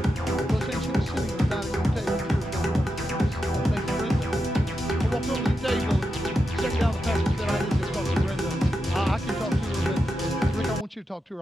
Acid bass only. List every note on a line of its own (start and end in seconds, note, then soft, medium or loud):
0.16 0.25 E2 medium
0.27 0.40 E2 medium
0.38 0.42 E3 loud
0.61 0.65 D#3 medium
0.72 0.78 E3 medium
0.94 1.04 E2 medium
1.06 1.19 E2 medium
1.17 1.21 E3 loud
1.40 1.43 D#3 medium
1.51 1.57 E3 medium
1.74 1.83 E2 medium
1.85 1.98 E2 medium
1.96 2.00 E3 loud
2.19 2.23 D#3 medium
2.30 2.36 E3 medium
2.52 2.62 E2 medium
2.64 2.76 E2 medium
2.75 2.79 E3 loud
2.98 3.01 D#3 medium
3.09 3.15 E3 medium
3.32 3.41 E2 medium
3.43 3.56 E2 medium
3.54 3.58 E3 loud
3.77 3.80 D#3 medium
3.88 3.94 E3 medium
4.10 4.20 E2 medium
4.22 4.34 E2 medium
4.33 4.37 E3 loud
4.55 4.59 D#3 medium
4.67 4.73 E3 medium
4.90 4.99 E2 medium
5.00 5.14 E2 medium
5.12 5.16 E3 loud
5.35 5.38 D#3 medium
5.46 5.52 E3 medium
5.68 5.78 E2 medium
5.80 5.92 E2 medium
5.91 5.95 E3 loud
6.13 6.17 D#3 medium
6.25 6.31 E3 medium
6.48 6.57 E2 medium
6.58 6.68 E3 loud
6.70 6.94 D#2 loud
6.93 6.99 E2 medium
7.04 7.13 D#2 medium
7.15 7.21 E2 loud
7.26 7.36 F2 medium
7.38 7.50 F2 medium
7.49 7.53 F3 loud
7.71 7.75 D#3 medium
7.83 7.89 F3 medium
8.05 8.14 F2 medium
8.16 8.29 F2 medium
8.28 8.32 F3 loud
8.51 8.54 D#3 medium
8.61 8.68 F3 medium
8.84 8.94 F2 medium
8.96 9.08 F2 medium
9.07 9.10 F3 loud
9.29 9.33 D#3 medium
9.41 9.47 F3 medium
9.63 9.72 F2 medium
9.74 9.87 F2 medium
9.86 9.89 F3 loud
10.08 10.12 D#3 medium
10.19 10.26 F3 medium
10.42 10.52 F2 medium
10.54 10.66 F2 medium
10.64 10.68 F3 loud